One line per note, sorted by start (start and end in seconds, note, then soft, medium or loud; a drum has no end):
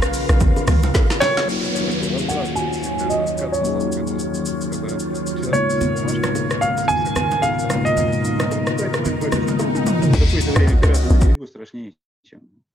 0.00 0.25 B1 loud
0.00 1.45 C#3 medium
0.00 1.44 C#4 medium
0.00 1.45 F4 medium
0.00 1.45 A#4 medium
0.00 1.45 B4 medium
0.00 1.46 F5 loud
0.00 cross-stick medium
0.00 shaker medium
0.14 open hi-hat medium
0.14 shaker loud
0.29 0.52 A#1 medium
0.29 cross-stick medium
0.29 shaker medium
0.40 kick loud
0.40 low conga medium
0.40 shaker medium
0.56 high bongo medium
0.56 shaker medium
0.67 0.91 C#2 loud
0.67 cross-stick loud
0.67 mid tom medium
0.67 open hi-hat medium
0.67 low conga medium
0.67 shaker medium
0.83 low bongo medium
0.83 shaker medium
0.94 kick loud
0.94 snare medium
0.94 high bongo medium
0.94 shaker medium
1.10 snare medium
1.10 shaker medium
1.20 2.32 C#5 loud
1.20 snare loud
1.20 open hi-hat medium
1.20 low bongo medium
1.20 shaker medium
1.37 snare loud
1.37 shaker medium
1.45 5.50 D#2 medium
1.45 10.09 D#3 medium
1.45 3.59 F#3 medium
1.45 5.50 F#3 medium
1.45 3.60 A#3 medium
1.45 3.61 C#4 medium
1.45 10.09 F4 medium
1.45 5.50 C#5 medium
1.45 downlifter medium
1.45 shaker medium
1.51 3.62 D#4 medium
1.51 3.63 F4 medium
1.64 shaker soft
1.76 shaker medium
1.91 shaker soft
2.03 shaker medium
2.18 shaker medium
2.29 2.54 F#5 medium
2.29 shaker medium
2.45 shaker soft
2.55 3.12 G#5 loud
2.55 shaker medium
2.73 shaker medium
2.83 shaker medium
2.99 shaker soft
3.10 3.54 D#5 medium
3.10 shaker medium
3.27 shaker medium
3.38 shaker medium
3.52 4.57 C#5 medium
3.52 shaker medium
3.61 5.48 F#3 medium
3.61 5.49 A#3 medium
3.61 5.50 C#4 medium
3.61 shaker medium
3.67 5.51 D#4 medium
3.67 5.52 G#4 medium
3.80 shaker soft
3.92 shaker medium
4.07 shaker soft
4.19 shaker medium
4.34 shaker medium
4.46 shaker medium
4.61 shaker medium
4.72 shaker medium
4.89 shaker medium
4.99 shaker medium
5.15 shaker soft
5.27 shaker medium
5.43 shaker medium
5.50 10.09 C#2 medium
5.50 10.09 G#2 medium
5.50 10.09 B2 medium
5.50 7.64 C#3 medium
5.50 7.65 G#3 medium
5.50 7.66 A#3 medium
5.50 10.09 A#4 medium
5.50 6.65 C#5 loud
5.50 shaker medium
5.55 7.67 B3 medium
5.55 7.67 D#4 medium
5.55 7.68 F4 medium
5.70 shaker medium
5.81 swell medium
5.81 low conga medium
5.81 shaker medium
5.96 shaker soft
6.08 shaker medium
6.23 cross-stick medium
6.23 low bongo medium
6.23 shaker medium
6.35 high bongo medium
6.35 shaker medium
6.51 cross-stick medium
6.51 shaker medium
6.61 6.89 F5 medium
6.61 shaker medium
6.77 high bongo medium
6.77 shaker soft
6.88 7.44 G#5 loud
6.88 low conga medium
6.88 shaker medium
7.05 shaker medium
7.16 cross-stick medium
7.16 low conga medium
7.16 shaker medium
7.31 low bongo medium
7.31 shaker soft
7.42 7.87 F5 medium
7.42 high bongo medium
7.42 shaker medium
7.59 shaker medium
7.67 9.27 C#3 medium
7.67 9.28 G#3 medium
7.67 9.29 A#3 medium
7.67 cross-stick medium
7.67 low bongo medium
7.67 shaker medium
7.71 9.30 B3 medium
7.71 9.30 D#4 medium
7.71 9.31 F4 medium
7.85 8.89 D#5 medium
7.85 shaker medium
7.97 low conga medium
7.97 shaker medium
8.13 shaker soft
8.24 shaker medium
8.40 cross-stick medium
8.40 low bongo medium
8.40 shaker medium
8.51 high bongo medium
8.51 shaker medium
8.67 cross-stick medium
8.67 shaker medium
8.78 shaker loud
8.94 cross-stick medium
8.94 high bongo medium
8.94 shaker soft
9.05 low conga medium
9.05 shaker medium
9.21 high bongo soft
9.21 shaker medium
9.31 10.13 C#3 medium
9.31 10.13 G#3 medium
9.31 10.13 A#3 medium
9.31 10.14 B3 medium
9.31 10.14 D#4 soft
9.31 10.14 F4 medium
9.31 cross-stick medium
9.31 low conga medium
9.31 shaker medium
9.47 low bongo medium
9.47 shaker soft
9.59 high tom medium
9.59 high bongo medium
9.59 shaker medium
9.75 mid tom medium
9.75 shaker medium
9.86 mid tom medium
9.86 low bongo medium
9.86 shaker medium
10.02 floor tom medium
10.02 shaker medium
10.13 10.50 D#2 loud
10.13 11.35 D#3 medium
10.13 11.35 C#4 medium
10.13 11.35 F4 medium
10.13 11.35 F#4 medium
10.13 11.35 D#5 medium
10.13 kick loud
10.13 crash loud
10.13 shaker medium
10.29 shaker medium
10.41 open hi-hat medium
10.41 shaker medium
10.56 10.79 D#2 loud
10.56 cross-stick loud
10.56 shaker medium
10.67 kick loud
10.67 shaker medium
10.83 11.06 C#2 medium
10.83 cross-stick medium
10.83 shaker medium
10.94 open hi-hat medium
10.94 shaker loud
11.10 11.33 A#1 loud
11.10 shaker medium
11.21 kick loud
11.21 shaker medium